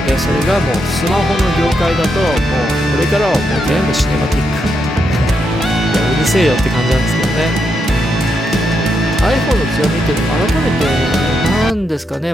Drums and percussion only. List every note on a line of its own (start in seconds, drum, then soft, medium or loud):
0.08 kick loud
0.08 ride medium
0.42 ride medium
0.74 snare medium
0.74 ride medium
1.07 ride medium
1.39 kick loud
1.39 ride medium
1.72 kick medium
1.72 ride medium
2.04 snare loud
2.04 ride loud
2.37 kick medium
2.37 ride medium
2.70 ride medium
3.02 ride medium
3.35 snare loud
3.35 ride medium
3.68 ride medium
3.99 kick loud
3.99 ride medium
4.16 snare soft
4.32 kick medium
4.32 ride medium
4.65 snare medium
4.97 mid tom medium
5.13 floor tom medium
5.29 kick loud
5.29 ride medium
5.62 ride medium
5.94 snare loud
5.94 ride medium
6.27 ride medium
6.59 kick loud
6.59 ride medium
6.91 kick medium
6.91 ride medium
7.23 snare loud
7.23 ride loud
7.56 ride medium
7.88 kick medium
7.88 ride medium
8.21 ride medium
8.53 snare loud
8.53 ride medium
8.86 ride medium
9.18 kick loud
9.18 ride medium
9.35 snare soft
9.51 kick medium
9.51 ride medium
9.84 snare loud
9.84 ride loud
10.17 snare soft
10.17 ride medium
10.49 kick loud
10.49 ride medium
10.81 ride medium
11.14 snare loud
11.14 ride medium
11.46 ride medium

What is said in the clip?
それがもうスマホの業界だともうこれからはもう全部シネマティック。いやうるせえよって感じなんですけどね。うん。iPhone の強みってでも改めて何ですかね。